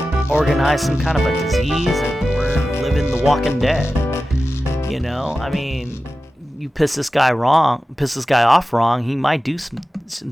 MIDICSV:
0, 0, Header, 1, 7, 480
1, 0, Start_track
1, 0, Key_signature, 0, "major"
1, 0, Tempo, 348837
1, 168, Time_signature, 4, 2, 24, 8
1, 11490, End_track
2, 0, Start_track
2, 0, Title_t, "Alto saxophone"
2, 0, Program_c, 0, 65
2, 191, Note_on_c, 0, 67, 93
2, 294, Note_off_c, 0, 67, 0
2, 418, Note_on_c, 0, 64, 97
2, 1316, Note_off_c, 0, 64, 0
2, 1612, Note_on_c, 0, 69, 103
2, 2055, Note_off_c, 0, 69, 0
2, 2104, Note_on_c, 0, 71, 104
2, 2207, Note_off_c, 0, 71, 0
2, 2335, Note_on_c, 0, 67, 87
2, 2440, Note_off_c, 0, 67, 0
2, 2572, Note_on_c, 0, 69, 107
2, 3062, Note_on_c, 0, 71, 87
2, 3083, Note_off_c, 0, 69, 0
2, 5450, Note_off_c, 0, 71, 0
2, 11490, End_track
3, 0, Start_track
3, 0, Title_t, "Transistor combo organ"
3, 0, Program_c, 1, 18
3, 634, Note_on_c, 1, 60, 78
3, 640, Note_on_c, 1, 64, 65
3, 643, Note_on_c, 1, 67, 78
3, 976, Note_off_c, 1, 60, 0
3, 979, Note_off_c, 1, 64, 0
3, 981, Note_off_c, 1, 67, 0
3, 1604, Note_on_c, 1, 60, 70
3, 1611, Note_on_c, 1, 64, 66
3, 1618, Note_on_c, 1, 69, 77
3, 1940, Note_off_c, 1, 60, 0
3, 1944, Note_off_c, 1, 64, 0
3, 1947, Note_off_c, 1, 69, 0
3, 2563, Note_on_c, 1, 59, 75
3, 2567, Note_on_c, 1, 62, 69
3, 2570, Note_on_c, 1, 67, 86
3, 2899, Note_off_c, 1, 59, 0
3, 2901, Note_off_c, 1, 62, 0
3, 2903, Note_off_c, 1, 67, 0
3, 3516, Note_on_c, 1, 59, 63
3, 3520, Note_on_c, 1, 62, 59
3, 3523, Note_on_c, 1, 67, 76
3, 3854, Note_off_c, 1, 59, 0
3, 3857, Note_off_c, 1, 62, 0
3, 3858, Note_off_c, 1, 67, 0
3, 4473, Note_on_c, 1, 59, 76
3, 4481, Note_on_c, 1, 62, 81
3, 4486, Note_on_c, 1, 67, 98
3, 4813, Note_off_c, 1, 59, 0
3, 4817, Note_off_c, 1, 62, 0
3, 4819, Note_off_c, 1, 67, 0
3, 5435, Note_on_c, 1, 59, 78
3, 5440, Note_on_c, 1, 62, 78
3, 5447, Note_on_c, 1, 67, 94
3, 5773, Note_off_c, 1, 59, 0
3, 5776, Note_off_c, 1, 62, 0
3, 5779, Note_off_c, 1, 67, 0
3, 6405, Note_on_c, 1, 60, 82
3, 6411, Note_on_c, 1, 64, 77
3, 6415, Note_on_c, 1, 67, 89
3, 6738, Note_off_c, 1, 60, 0
3, 6741, Note_off_c, 1, 64, 0
3, 6743, Note_off_c, 1, 67, 0
3, 7364, Note_on_c, 1, 60, 87
3, 7372, Note_on_c, 1, 64, 73
3, 7377, Note_on_c, 1, 69, 83
3, 7698, Note_off_c, 1, 60, 0
3, 7702, Note_off_c, 1, 64, 0
3, 7704, Note_off_c, 1, 69, 0
3, 8318, Note_on_c, 1, 60, 81
3, 8322, Note_on_c, 1, 64, 71
3, 8324, Note_on_c, 1, 67, 83
3, 8656, Note_off_c, 1, 60, 0
3, 8658, Note_off_c, 1, 64, 0
3, 8658, Note_off_c, 1, 67, 0
3, 9289, Note_on_c, 1, 60, 71
3, 9297, Note_on_c, 1, 64, 63
3, 9304, Note_on_c, 1, 69, 85
3, 9622, Note_off_c, 1, 60, 0
3, 9626, Note_off_c, 1, 64, 0
3, 9629, Note_off_c, 1, 69, 0
3, 11490, End_track
4, 0, Start_track
4, 0, Title_t, "Tenor saxophone"
4, 0, Program_c, 2, 66
4, 170, Note_on_c, 2, 52, 80
4, 277, Note_off_c, 2, 52, 0
4, 410, Note_on_c, 2, 48, 77
4, 1312, Note_off_c, 2, 48, 0
4, 1620, Note_on_c, 2, 52, 85
4, 2059, Note_off_c, 2, 52, 0
4, 2094, Note_on_c, 2, 55, 92
4, 2200, Note_off_c, 2, 55, 0
4, 2338, Note_on_c, 2, 52, 76
4, 2443, Note_off_c, 2, 52, 0
4, 2566, Note_on_c, 2, 50, 70
4, 3052, Note_on_c, 2, 55, 80
4, 3072, Note_off_c, 2, 50, 0
4, 5444, Note_off_c, 2, 55, 0
4, 11490, End_track
5, 0, Start_track
5, 0, Title_t, "Upright bass"
5, 0, Program_c, 3, 32
5, 166, Note_on_c, 3, 36, 82
5, 933, Note_off_c, 3, 36, 0
5, 1135, Note_on_c, 3, 36, 92
5, 1515, Note_off_c, 3, 36, 0
5, 1607, Note_on_c, 3, 40, 83
5, 1990, Note_off_c, 3, 40, 0
5, 2093, Note_on_c, 3, 31, 83
5, 2856, Note_off_c, 3, 31, 0
5, 3049, Note_on_c, 3, 31, 88
5, 3430, Note_off_c, 3, 31, 0
5, 3531, Note_on_c, 3, 35, 79
5, 3911, Note_off_c, 3, 35, 0
5, 4012, Note_on_c, 3, 31, 89
5, 4775, Note_off_c, 3, 31, 0
5, 4968, Note_on_c, 3, 31, 92
5, 5349, Note_off_c, 3, 31, 0
5, 5446, Note_on_c, 3, 35, 83
5, 5827, Note_off_c, 3, 35, 0
5, 5925, Note_on_c, 3, 36, 107
5, 6691, Note_off_c, 3, 36, 0
5, 6878, Note_on_c, 3, 40, 105
5, 7263, Note_off_c, 3, 40, 0
5, 7371, Note_on_c, 3, 40, 81
5, 7751, Note_off_c, 3, 40, 0
5, 7852, Note_on_c, 3, 36, 97
5, 8616, Note_off_c, 3, 36, 0
5, 8809, Note_on_c, 3, 40, 97
5, 9190, Note_off_c, 3, 40, 0
5, 9290, Note_on_c, 3, 40, 72
5, 9671, Note_off_c, 3, 40, 0
5, 11490, End_track
6, 0, Start_track
6, 0, Title_t, "Two-headed folk drums"
6, 167, Note_on_c, 9, 36, 86
6, 305, Note_off_c, 9, 36, 0
6, 652, Note_on_c, 9, 37, 91
6, 789, Note_off_c, 9, 37, 0
6, 1602, Note_on_c, 9, 37, 64
6, 1610, Note_on_c, 9, 36, 76
6, 1740, Note_off_c, 9, 37, 0
6, 1747, Note_off_c, 9, 36, 0
6, 2091, Note_on_c, 9, 36, 81
6, 2228, Note_off_c, 9, 36, 0
6, 2565, Note_on_c, 9, 37, 90
6, 2702, Note_off_c, 9, 37, 0
6, 3529, Note_on_c, 9, 36, 72
6, 3529, Note_on_c, 9, 37, 70
6, 3666, Note_off_c, 9, 36, 0
6, 3666, Note_off_c, 9, 37, 0
6, 4008, Note_on_c, 9, 36, 88
6, 4146, Note_off_c, 9, 36, 0
6, 4482, Note_on_c, 9, 37, 85
6, 4620, Note_off_c, 9, 37, 0
6, 5444, Note_on_c, 9, 36, 75
6, 5446, Note_on_c, 9, 37, 69
6, 5582, Note_off_c, 9, 36, 0
6, 5584, Note_off_c, 9, 37, 0
6, 5686, Note_on_c, 9, 37, 68
6, 5824, Note_off_c, 9, 37, 0
6, 5928, Note_on_c, 9, 36, 85
6, 6065, Note_off_c, 9, 36, 0
6, 6416, Note_on_c, 9, 37, 87
6, 6553, Note_off_c, 9, 37, 0
6, 7372, Note_on_c, 9, 36, 71
6, 7377, Note_on_c, 9, 37, 67
6, 7510, Note_off_c, 9, 36, 0
6, 7515, Note_off_c, 9, 37, 0
6, 7607, Note_on_c, 9, 37, 75
6, 7745, Note_off_c, 9, 37, 0
6, 7850, Note_on_c, 9, 36, 79
6, 7987, Note_off_c, 9, 36, 0
6, 8336, Note_on_c, 9, 37, 85
6, 8473, Note_off_c, 9, 37, 0
6, 9290, Note_on_c, 9, 36, 69
6, 9293, Note_on_c, 9, 37, 64
6, 9428, Note_off_c, 9, 36, 0
6, 9431, Note_off_c, 9, 37, 0
6, 9531, Note_on_c, 9, 37, 60
6, 9669, Note_off_c, 9, 37, 0
6, 11490, End_track
7, 0, Start_track
7, 0, Title_t, "Drums"
7, 170, Note_on_c, 9, 74, 76
7, 176, Note_on_c, 9, 64, 71
7, 307, Note_off_c, 9, 74, 0
7, 313, Note_off_c, 9, 64, 0
7, 647, Note_on_c, 9, 63, 76
7, 651, Note_on_c, 9, 73, 71
7, 784, Note_off_c, 9, 63, 0
7, 788, Note_off_c, 9, 73, 0
7, 895, Note_on_c, 9, 73, 75
7, 1032, Note_off_c, 9, 73, 0
7, 1132, Note_on_c, 9, 64, 75
7, 1137, Note_on_c, 9, 74, 68
7, 1270, Note_off_c, 9, 64, 0
7, 1275, Note_off_c, 9, 74, 0
7, 1368, Note_on_c, 9, 63, 68
7, 1506, Note_off_c, 9, 63, 0
7, 1603, Note_on_c, 9, 63, 86
7, 1603, Note_on_c, 9, 64, 80
7, 1609, Note_on_c, 9, 73, 66
7, 1741, Note_off_c, 9, 63, 0
7, 1741, Note_off_c, 9, 64, 0
7, 1747, Note_off_c, 9, 73, 0
7, 1853, Note_on_c, 9, 73, 70
7, 1990, Note_off_c, 9, 73, 0
7, 2089, Note_on_c, 9, 74, 69
7, 2226, Note_off_c, 9, 74, 0
7, 2573, Note_on_c, 9, 73, 72
7, 2574, Note_on_c, 9, 63, 90
7, 2710, Note_off_c, 9, 73, 0
7, 2711, Note_off_c, 9, 63, 0
7, 2811, Note_on_c, 9, 73, 81
7, 2949, Note_off_c, 9, 73, 0
7, 3041, Note_on_c, 9, 64, 78
7, 3051, Note_on_c, 9, 74, 61
7, 3179, Note_off_c, 9, 64, 0
7, 3189, Note_off_c, 9, 74, 0
7, 3515, Note_on_c, 9, 63, 92
7, 3528, Note_on_c, 9, 73, 52
7, 3652, Note_off_c, 9, 63, 0
7, 3666, Note_off_c, 9, 73, 0
7, 3764, Note_on_c, 9, 73, 72
7, 3902, Note_off_c, 9, 73, 0
7, 3996, Note_on_c, 9, 64, 72
7, 4006, Note_on_c, 9, 74, 74
7, 4134, Note_off_c, 9, 64, 0
7, 4144, Note_off_c, 9, 74, 0
7, 4482, Note_on_c, 9, 63, 80
7, 4484, Note_on_c, 9, 73, 73
7, 4620, Note_off_c, 9, 63, 0
7, 4621, Note_off_c, 9, 73, 0
7, 4727, Note_on_c, 9, 73, 76
7, 4865, Note_off_c, 9, 73, 0
7, 4960, Note_on_c, 9, 74, 75
7, 4967, Note_on_c, 9, 64, 74
7, 5098, Note_off_c, 9, 74, 0
7, 5104, Note_off_c, 9, 64, 0
7, 5202, Note_on_c, 9, 63, 70
7, 5339, Note_off_c, 9, 63, 0
7, 5441, Note_on_c, 9, 63, 87
7, 5441, Note_on_c, 9, 64, 64
7, 5449, Note_on_c, 9, 73, 66
7, 5579, Note_off_c, 9, 63, 0
7, 5579, Note_off_c, 9, 64, 0
7, 5586, Note_off_c, 9, 73, 0
7, 5684, Note_on_c, 9, 73, 75
7, 5821, Note_off_c, 9, 73, 0
7, 5925, Note_on_c, 9, 74, 74
7, 6062, Note_off_c, 9, 74, 0
7, 6411, Note_on_c, 9, 73, 71
7, 6412, Note_on_c, 9, 63, 78
7, 6549, Note_off_c, 9, 73, 0
7, 6550, Note_off_c, 9, 63, 0
7, 6649, Note_on_c, 9, 73, 74
7, 6787, Note_off_c, 9, 73, 0
7, 6897, Note_on_c, 9, 74, 61
7, 7034, Note_off_c, 9, 74, 0
7, 7370, Note_on_c, 9, 63, 79
7, 7378, Note_on_c, 9, 73, 56
7, 7507, Note_off_c, 9, 63, 0
7, 7516, Note_off_c, 9, 73, 0
7, 7618, Note_on_c, 9, 73, 70
7, 7755, Note_off_c, 9, 73, 0
7, 7853, Note_on_c, 9, 74, 75
7, 7991, Note_off_c, 9, 74, 0
7, 8336, Note_on_c, 9, 63, 70
7, 8336, Note_on_c, 9, 73, 64
7, 8474, Note_off_c, 9, 63, 0
7, 8474, Note_off_c, 9, 73, 0
7, 8573, Note_on_c, 9, 73, 71
7, 8711, Note_off_c, 9, 73, 0
7, 8819, Note_on_c, 9, 74, 69
7, 8956, Note_off_c, 9, 74, 0
7, 9294, Note_on_c, 9, 63, 70
7, 9303, Note_on_c, 9, 73, 50
7, 9431, Note_off_c, 9, 63, 0
7, 9440, Note_off_c, 9, 73, 0
7, 9536, Note_on_c, 9, 73, 63
7, 9674, Note_off_c, 9, 73, 0
7, 11490, End_track
0, 0, End_of_file